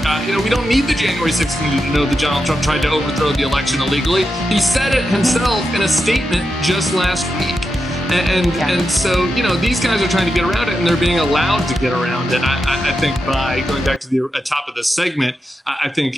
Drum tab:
CC |--------|x-x-x-x-|x-x-x-xx|x-x-x-xx|
HH |o-o-o-o-|--------|--------|--------|
SD |--o---oo|--o---o-|--o---o-|--o---o-|
FT |--------|--------|--------|--------|
BD |o--ooo--|o--oo--o|o--oo--o|---oo--o|

CC |x-x-x---|x-x-x-x-|x-x-x-xx|x-x-x-xx|
HH |--------|--------|--------|--------|
SD |--o---oo|--o---o-|--o---o-|--o---o-|
FT |--------|--------|--------|--------|
BD |---oo---|o--oo--o|o--oo--o|---oo--o|

CC |x-x-----|x-x-x-x-|
HH |--------|--------|
SD |--o---o-|--o---o-|
FT |-------o|--------|
BD |---o----|o--oo--o|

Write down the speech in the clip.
Uh, you know, we don't need the January 6th committee to know that Donald Trump tried to overthrow the election illegally. He said it mm-hmm. himself in a statement just last week. And and, yeah. and, so you know these guys are trying to get around it, and they're being allowed to get around it. I, I think by going back to the uh, top of the segment, I, think